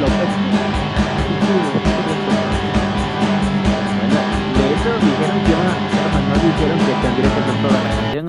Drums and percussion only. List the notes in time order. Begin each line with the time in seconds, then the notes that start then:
0.07 kick, snare, crash, shaker
0.29 shaker
0.52 snare, crash, shaker
0.74 kick, shaker
0.96 kick, snare, crash, shaker
1.18 kick, shaker
1.41 snare, crash, shaker
1.63 shaker
1.85 kick, snare, crash, shaker
2.08 shaker
2.19 shaker
2.30 snare, crash, shaker
2.52 kick, shaker
2.64 shaker
2.74 kick, snare, crash, shaker
2.97 kick, shaker
3.09 shaker
3.20 snare, crash, shaker
3.42 kick, shaker
3.53 shaker
3.65 kick, snare, crash, shaker
3.87 shaker
4.10 snare, crash, shaker
4.32 kick, shaker
4.55 kick, snare, crash, shaker
4.77 kick, shaker
5.00 snare, crash, shaker
5.22 shaker
5.45 kick, snare, crash, shaker
5.68 shaker
5.89 snare, crash, shaker
6.12 kick, shaker
6.34 kick, snare, crash, shaker
6.56 kick, shaker
6.79 snare, crash, shaker
7.02 kick, shaker
7.23 kick, snare, crash, shaker
7.47 shaker
7.69 snare, crash, shaker
7.91 kick, shaker